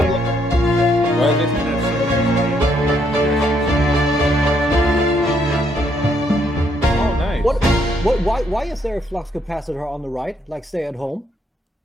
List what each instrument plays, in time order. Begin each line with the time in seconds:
Already playing: french horn section C#4, woodwind section C#4 F4 A#4 F5, violin section C#5
0.00 double bass section A#1, cello section A#2, taiko low
0.25 viola section C#5, violin section F5
0.50 double bass section A#1, cello section A#2, french horn section F4, viola section C#5, violin section F5, taiko
0.77 viola section C#5, violin section F5
1.03 double bass section A#1, cello section A#2, french horn section D#4, viola section C#5, violin section D#5 F5
1.29 viola section C#5, violin section F5
1.55 double bass section A#1, cello section A#2, french horn section C#4, viola section C#5, violin section C#5 F5, taiko
1.82 viola section C#5, violin section F5
2.07 double bass section A#1, cello section A#2, viola section C#5, violin section F5, taiko low
2.35 viola section C#5, violin section F5
2.61 double bass section D2, cello section D3, french horn section A3, woodwind section D4 A4 D5 A5, viola section A4 D5, violin section A4 D5 F5, taiko
2.87 viola section A4 D5, violin section D5 F5
3.14 double bass section D2, cello section D3, viola section A4 D5, violin section D5 F5
3.40 viola section A4 D5, violin section D5 F5
3.66 double bass section D2, cello section D3, french horn section D4, viola section A4 D5, violin section D5 F5, taiko
3.92 viola section A4 D5, violin section D5 F5, taiko rim
4.18 double bass section D2, cello section D3, viola section A4 D5, violin section D5 F5, taiko low
4.45 viola section A4 D5, violin section D5 F5
4.71 double bass section D2, cello section D3, french horn section F4, viola section A4 D5, violin section D5 F5, taiko
4.97 viola section A4 D5, violin section D5 F5
5.24 double bass section D2, cello section D3, french horn section E4, viola section A4 D5, violin section D5 E5 F5
5.51 viola section A4 D5, violin section D5 F5
5.75 double bass section D2, cello section D3, french horn section D4, viola section A4 D5, violin section D5 F5, taiko
6.03 viola section A4 D5, violin section D5 F5, taiko low-mid
6.29 double bass section D2, cello section D3, viola section A4 D5, violin section D5 F5, taiko high
6.56 viola section A4 D5, violin section D5 F5, taiko low
6.82 double bass section A#1, timpani A#2, cello section A#2, french horn section A#3, viola section C#4 F4, woodwind section F4 A#4 C#5 F5, violin section A#4 F5 A#5, concert bass drum, snare, taiko, sub drop
7.61 double bass section A#1, timpani A#2, cello section A#2, viola section C#4 F4, violin section A#4 F5 A#5, concert bass drum, taiko, crash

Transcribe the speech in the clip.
I they- Go ahead, so Jason. looking at some of these names, uh, have you guys seen some of these Easter eggs? So you got the arc reactor up here. Oh, nice. What what why why is there a flux capacitor on the right? Like stay at home?